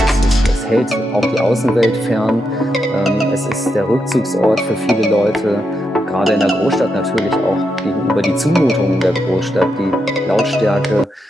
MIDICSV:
0, 0, Header, 1, 8, 480
1, 0, Start_track
1, 0, Tempo, 458015
1, 566, Time_signature, 4, 2, 24, 8
1, 11567, End_track
2, 0, Start_track
2, 0, Title_t, "Ambient pad"
2, 0, Program_c, 0, 92
2, 0, Note_on_c, 0, 57, 70
2, 0, Note_on_c, 0, 61, 92
2, 0, Note_on_c, 0, 76, 87
2, 0, Note_on_c, 0, 78, 87
2, 551, Note_off_c, 0, 61, 0
2, 564, Note_off_c, 0, 76, 0
2, 564, Note_on_c, 0, 61, 68
2, 1346, Note_off_c, 0, 78, 0
2, 1452, Note_on_c, 0, 75, 82
2, 1453, Note_on_c, 0, 83, 70
2, 2484, Note_off_c, 0, 57, 0
2, 3027, Note_on_c, 0, 66, 89
2, 4405, Note_off_c, 0, 75, 0
2, 5234, Note_off_c, 0, 83, 0
2, 5492, Note_on_c, 0, 76, 89
2, 8246, Note_off_c, 0, 76, 0
2, 8624, Note_on_c, 0, 71, 70
2, 9026, Note_off_c, 0, 66, 0
2, 9132, Note_on_c, 0, 75, 77
2, 10880, Note_on_c, 0, 78, 84
2, 11567, Note_off_c, 0, 61, 0
2, 11567, Note_off_c, 0, 71, 0
2, 11567, Note_off_c, 0, 75, 0
2, 11567, Note_off_c, 0, 78, 0
2, 11567, End_track
3, 0, Start_track
3, 0, Title_t, "Synth pluck"
3, 0, Program_c, 1, 84
3, 957, Note_on_c, 1, 73, 88
3, 1128, Note_off_c, 1, 73, 0
3, 1287, Note_on_c, 1, 73, 88
3, 1383, Note_off_c, 1, 73, 0
3, 1436, Note_on_c, 1, 73, 72
3, 1494, Note_off_c, 1, 73, 0
3, 1917, Note_on_c, 1, 71, 89
3, 2088, Note_off_c, 1, 71, 0
3, 2877, Note_on_c, 1, 71, 81
3, 2934, Note_off_c, 1, 71, 0
3, 2967, Note_on_c, 1, 71, 76
3, 3063, Note_off_c, 1, 71, 0
3, 3206, Note_on_c, 1, 75, 85
3, 3302, Note_off_c, 1, 75, 0
3, 3357, Note_on_c, 1, 75, 69
3, 3414, Note_off_c, 1, 75, 0
3, 4794, Note_on_c, 1, 73, 83
3, 4966, Note_off_c, 1, 73, 0
3, 5125, Note_on_c, 1, 73, 85
3, 5222, Note_off_c, 1, 73, 0
3, 5274, Note_on_c, 1, 73, 71
3, 5333, Note_off_c, 1, 73, 0
3, 6564, Note_on_c, 1, 76, 85
3, 6661, Note_off_c, 1, 76, 0
3, 6714, Note_on_c, 1, 76, 75
3, 6772, Note_off_c, 1, 76, 0
3, 6802, Note_on_c, 1, 76, 90
3, 7194, Note_off_c, 1, 76, 0
3, 8634, Note_on_c, 1, 73, 84
3, 8806, Note_off_c, 1, 73, 0
3, 8965, Note_on_c, 1, 73, 84
3, 9062, Note_off_c, 1, 73, 0
3, 9114, Note_on_c, 1, 73, 73
3, 9173, Note_off_c, 1, 73, 0
3, 9596, Note_on_c, 1, 71, 87
3, 9767, Note_off_c, 1, 71, 0
3, 10558, Note_on_c, 1, 71, 83
3, 10615, Note_off_c, 1, 71, 0
3, 10646, Note_on_c, 1, 71, 76
3, 10742, Note_off_c, 1, 71, 0
3, 10886, Note_on_c, 1, 75, 85
3, 10982, Note_off_c, 1, 75, 0
3, 11036, Note_on_c, 1, 75, 72
3, 11093, Note_off_c, 1, 75, 0
3, 11567, End_track
4, 0, Start_track
4, 0, Title_t, "Synth stab"
4, 0, Program_c, 2, 62
4, 806, Note_on_c, 2, 61, 80
4, 806, Note_on_c, 2, 63, 67
4, 806, Note_on_c, 2, 69, 70
4, 806, Note_on_c, 2, 71, 82
4, 1264, Note_off_c, 2, 71, 0
4, 1265, Note_off_c, 2, 61, 0
4, 1265, Note_off_c, 2, 63, 0
4, 1265, Note_off_c, 2, 69, 0
4, 1286, Note_on_c, 2, 61, 88
4, 1286, Note_on_c, 2, 63, 79
4, 1286, Note_on_c, 2, 71, 96
4, 1287, Note_on_c, 2, 69, 76
4, 1426, Note_off_c, 2, 63, 0
4, 1426, Note_off_c, 2, 71, 0
4, 1427, Note_off_c, 2, 61, 0
4, 1427, Note_off_c, 2, 69, 0
4, 1765, Note_on_c, 2, 61, 71
4, 1765, Note_on_c, 2, 63, 69
4, 1765, Note_on_c, 2, 69, 72
4, 1765, Note_on_c, 2, 71, 81
4, 1906, Note_off_c, 2, 61, 0
4, 1906, Note_off_c, 2, 63, 0
4, 1906, Note_off_c, 2, 69, 0
4, 1906, Note_off_c, 2, 71, 0
4, 2395, Note_on_c, 2, 61, 89
4, 2396, Note_on_c, 2, 63, 84
4, 2396, Note_on_c, 2, 69, 80
4, 2396, Note_on_c, 2, 71, 96
4, 2475, Note_off_c, 2, 61, 0
4, 2475, Note_off_c, 2, 63, 0
4, 2475, Note_off_c, 2, 69, 0
4, 2475, Note_off_c, 2, 71, 0
4, 2725, Note_on_c, 2, 61, 70
4, 2725, Note_on_c, 2, 63, 66
4, 2725, Note_on_c, 2, 66, 67
4, 2725, Note_on_c, 2, 71, 74
4, 2920, Note_off_c, 2, 61, 0
4, 2920, Note_off_c, 2, 63, 0
4, 2920, Note_off_c, 2, 66, 0
4, 2920, Note_off_c, 2, 71, 0
4, 3206, Note_on_c, 2, 61, 76
4, 3206, Note_on_c, 2, 63, 67
4, 3206, Note_on_c, 2, 66, 66
4, 3206, Note_on_c, 2, 71, 81
4, 3346, Note_off_c, 2, 61, 0
4, 3346, Note_off_c, 2, 63, 0
4, 3346, Note_off_c, 2, 66, 0
4, 3346, Note_off_c, 2, 71, 0
4, 3836, Note_on_c, 2, 61, 72
4, 3836, Note_on_c, 2, 63, 65
4, 3836, Note_on_c, 2, 66, 71
4, 3836, Note_on_c, 2, 71, 82
4, 3920, Note_off_c, 2, 61, 0
4, 3920, Note_off_c, 2, 63, 0
4, 3920, Note_off_c, 2, 66, 0
4, 3920, Note_off_c, 2, 71, 0
4, 4646, Note_on_c, 2, 64, 76
4, 4646, Note_on_c, 2, 66, 70
4, 4646, Note_on_c, 2, 69, 88
4, 5104, Note_off_c, 2, 64, 0
4, 5104, Note_off_c, 2, 66, 0
4, 5105, Note_off_c, 2, 69, 0
4, 5127, Note_on_c, 2, 64, 90
4, 5127, Note_on_c, 2, 66, 81
4, 5127, Note_on_c, 2, 69, 91
4, 5267, Note_off_c, 2, 64, 0
4, 5267, Note_off_c, 2, 66, 0
4, 5267, Note_off_c, 2, 69, 0
4, 5606, Note_on_c, 2, 64, 75
4, 5607, Note_on_c, 2, 66, 71
4, 5607, Note_on_c, 2, 69, 85
4, 5747, Note_off_c, 2, 64, 0
4, 5747, Note_off_c, 2, 66, 0
4, 5747, Note_off_c, 2, 69, 0
4, 6236, Note_on_c, 2, 64, 91
4, 6236, Note_on_c, 2, 66, 81
4, 6236, Note_on_c, 2, 69, 96
4, 6320, Note_off_c, 2, 64, 0
4, 6320, Note_off_c, 2, 66, 0
4, 6320, Note_off_c, 2, 69, 0
4, 6565, Note_on_c, 2, 64, 73
4, 6565, Note_on_c, 2, 69, 82
4, 6566, Note_on_c, 2, 66, 67
4, 6760, Note_off_c, 2, 64, 0
4, 6760, Note_off_c, 2, 66, 0
4, 6760, Note_off_c, 2, 69, 0
4, 7046, Note_on_c, 2, 64, 71
4, 7046, Note_on_c, 2, 66, 69
4, 7046, Note_on_c, 2, 69, 82
4, 7186, Note_off_c, 2, 64, 0
4, 7186, Note_off_c, 2, 66, 0
4, 7186, Note_off_c, 2, 69, 0
4, 7676, Note_on_c, 2, 64, 89
4, 7676, Note_on_c, 2, 66, 78
4, 7676, Note_on_c, 2, 69, 97
4, 8235, Note_off_c, 2, 64, 0
4, 8235, Note_off_c, 2, 66, 0
4, 8235, Note_off_c, 2, 69, 0
4, 8485, Note_on_c, 2, 61, 80
4, 8485, Note_on_c, 2, 63, 71
4, 8485, Note_on_c, 2, 69, 70
4, 8486, Note_on_c, 2, 71, 85
4, 8944, Note_off_c, 2, 61, 0
4, 8944, Note_off_c, 2, 63, 0
4, 8944, Note_off_c, 2, 69, 0
4, 8944, Note_off_c, 2, 71, 0
4, 8965, Note_on_c, 2, 61, 86
4, 8965, Note_on_c, 2, 63, 84
4, 8965, Note_on_c, 2, 69, 83
4, 8965, Note_on_c, 2, 71, 96
4, 9106, Note_off_c, 2, 61, 0
4, 9106, Note_off_c, 2, 63, 0
4, 9106, Note_off_c, 2, 69, 0
4, 9106, Note_off_c, 2, 71, 0
4, 9445, Note_on_c, 2, 63, 72
4, 9445, Note_on_c, 2, 69, 71
4, 9445, Note_on_c, 2, 71, 83
4, 9446, Note_on_c, 2, 61, 76
4, 9586, Note_off_c, 2, 61, 0
4, 9586, Note_off_c, 2, 63, 0
4, 9586, Note_off_c, 2, 69, 0
4, 9586, Note_off_c, 2, 71, 0
4, 10076, Note_on_c, 2, 61, 87
4, 10076, Note_on_c, 2, 63, 81
4, 10076, Note_on_c, 2, 69, 84
4, 10076, Note_on_c, 2, 71, 100
4, 10155, Note_off_c, 2, 61, 0
4, 10155, Note_off_c, 2, 63, 0
4, 10155, Note_off_c, 2, 69, 0
4, 10155, Note_off_c, 2, 71, 0
4, 10406, Note_on_c, 2, 61, 74
4, 10406, Note_on_c, 2, 63, 67
4, 10406, Note_on_c, 2, 66, 64
4, 10406, Note_on_c, 2, 71, 81
4, 10601, Note_off_c, 2, 61, 0
4, 10601, Note_off_c, 2, 63, 0
4, 10601, Note_off_c, 2, 66, 0
4, 10601, Note_off_c, 2, 71, 0
4, 10886, Note_on_c, 2, 63, 66
4, 10886, Note_on_c, 2, 66, 70
4, 10886, Note_on_c, 2, 71, 85
4, 10887, Note_on_c, 2, 61, 72
4, 11027, Note_off_c, 2, 61, 0
4, 11027, Note_off_c, 2, 63, 0
4, 11027, Note_off_c, 2, 66, 0
4, 11027, Note_off_c, 2, 71, 0
4, 11516, Note_on_c, 2, 61, 74
4, 11516, Note_on_c, 2, 63, 70
4, 11516, Note_on_c, 2, 66, 67
4, 11516, Note_on_c, 2, 71, 81
4, 11567, Note_off_c, 2, 61, 0
4, 11567, Note_off_c, 2, 63, 0
4, 11567, Note_off_c, 2, 66, 0
4, 11567, Note_off_c, 2, 71, 0
4, 11567, End_track
5, 0, Start_track
5, 0, Title_t, "Analog synth pad"
5, 0, Program_c, 3, 89
5, 0, Note_on_c, 3, 57, 84
5, 0, Note_on_c, 3, 61, 80
5, 0, Note_on_c, 3, 64, 75
5, 0, Note_on_c, 3, 80, 93
5, 527, Note_off_c, 3, 57, 0
5, 527, Note_off_c, 3, 61, 0
5, 527, Note_off_c, 3, 64, 0
5, 527, Note_off_c, 3, 80, 0
5, 565, Note_on_c, 3, 47, 76
5, 565, Note_on_c, 3, 61, 70
5, 565, Note_on_c, 3, 63, 69
5, 565, Note_on_c, 3, 66, 70
5, 566, Note_on_c, 3, 69, 81
5, 2466, Note_off_c, 3, 47, 0
5, 2466, Note_off_c, 3, 61, 0
5, 2467, Note_off_c, 3, 69, 0
5, 2484, Note_on_c, 3, 49, 77
5, 2484, Note_on_c, 3, 71, 87
5, 2484, Note_on_c, 3, 80, 74
5, 4367, Note_off_c, 3, 63, 0
5, 4367, Note_off_c, 3, 66, 0
5, 4386, Note_off_c, 3, 49, 0
5, 4386, Note_off_c, 3, 71, 0
5, 4404, Note_on_c, 3, 73, 92
5, 4405, Note_on_c, 3, 64, 69
5, 4405, Note_on_c, 3, 69, 70
5, 4406, Note_on_c, 3, 54, 79
5, 8203, Note_off_c, 3, 80, 0
5, 8207, Note_off_c, 3, 54, 0
5, 8207, Note_off_c, 3, 64, 0
5, 8246, Note_on_c, 3, 47, 79
5, 8246, Note_on_c, 3, 63, 70
5, 8246, Note_on_c, 3, 66, 73
5, 10123, Note_off_c, 3, 69, 0
5, 10123, Note_off_c, 3, 73, 0
5, 10147, Note_off_c, 3, 47, 0
5, 10147, Note_off_c, 3, 66, 0
5, 10164, Note_on_c, 3, 68, 77
5, 10165, Note_on_c, 3, 49, 81
5, 10165, Note_on_c, 3, 66, 69
5, 10165, Note_on_c, 3, 71, 89
5, 11567, Note_off_c, 3, 49, 0
5, 11567, Note_off_c, 3, 63, 0
5, 11567, Note_off_c, 3, 66, 0
5, 11567, Note_off_c, 3, 68, 0
5, 11567, Note_off_c, 3, 71, 0
5, 11567, End_track
6, 0, Start_track
6, 0, Title_t, "Sub bass"
6, 0, Program_c, 4, 38
6, 0, Note_on_c, 4, 30, 92
6, 471, Note_off_c, 4, 30, 0
6, 477, Note_on_c, 4, 28, 92
6, 557, Note_off_c, 4, 28, 0
6, 11567, End_track
7, 0, Start_track
7, 0, Title_t, "Shekere"
7, 87, Note_on_c, 9, 82, 47
7, 192, Note_off_c, 9, 82, 0
7, 236, Note_on_c, 9, 82, 24
7, 327, Note_off_c, 9, 82, 0
7, 327, Note_on_c, 9, 82, 97
7, 431, Note_off_c, 9, 82, 0
7, 477, Note_on_c, 9, 82, 36
7, 582, Note_off_c, 9, 82, 0
7, 11567, End_track
8, 0, Start_track
8, 0, Title_t, "Drums"
8, 86, Note_on_c, 9, 39, 117
8, 191, Note_off_c, 9, 39, 0
8, 237, Note_on_c, 9, 42, 58
8, 327, Note_on_c, 9, 46, 94
8, 342, Note_off_c, 9, 42, 0
8, 432, Note_off_c, 9, 46, 0
8, 477, Note_on_c, 9, 26, 31
8, 477, Note_on_c, 9, 42, 67
8, 582, Note_off_c, 9, 26, 0
8, 582, Note_off_c, 9, 42, 0
8, 1765, Note_on_c, 9, 26, 63
8, 1870, Note_off_c, 9, 26, 0
8, 3685, Note_on_c, 9, 26, 65
8, 3790, Note_off_c, 9, 26, 0
8, 4315, Note_on_c, 9, 26, 29
8, 4420, Note_off_c, 9, 26, 0
8, 5605, Note_on_c, 9, 26, 62
8, 5710, Note_off_c, 9, 26, 0
8, 7526, Note_on_c, 9, 26, 63
8, 7630, Note_off_c, 9, 26, 0
8, 8157, Note_on_c, 9, 26, 28
8, 8262, Note_off_c, 9, 26, 0
8, 9447, Note_on_c, 9, 26, 58
8, 9552, Note_off_c, 9, 26, 0
8, 11367, Note_on_c, 9, 26, 63
8, 11471, Note_off_c, 9, 26, 0
8, 11567, End_track
0, 0, End_of_file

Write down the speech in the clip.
Es hält auch die Außenwelt fern. Ähm, es ist der Rückzugsort für viele Leute, gerade in der Großstadt natürlich auch gegenüber die Zumutungen der Großstadt, die Lautstärke,